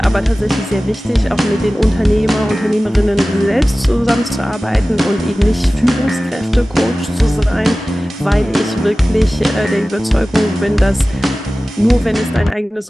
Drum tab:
HH |o-o-o-o-o-o-o-o-|o-o-o-o-o-o-o-o-|o-o-o-o-o-o-o-o-|o-o-o-o-o-o-o-o-|
SD |----o-------o---|----o-------o---|----o-------o---|----o-------o---|
T2 |----------------|----------------|----------------|----------------|
FT |----------------|----------------|----------------|----------------|
BD |o-o-------o-----|o-o-------o-----|o-o-------o-----|o-o-------o-----|

HH |o-o-o-o-o-o-o-o-|o-o-o-o-o-o-o-o-|o-o-o-o-o-o-----|
SD |----o-------o---|----o-------o---|----o-------o---|
T2 |----------------|----------------|--------------o-|
FT |----------------|----------------|---------------o|
BD |o-o-------o-----|o-o-------o-----|o-o-------o-----|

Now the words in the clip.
aber tatsächlich sehr wichtig, auch mit den Unternehmer, Unternehmerinnen selbst zusammenzuarbeiten und eben nicht Führungskräfte, Coach zu sein, weil ich wirklich äh, der Überzeugung bin, dass nur wenn es dein eigenes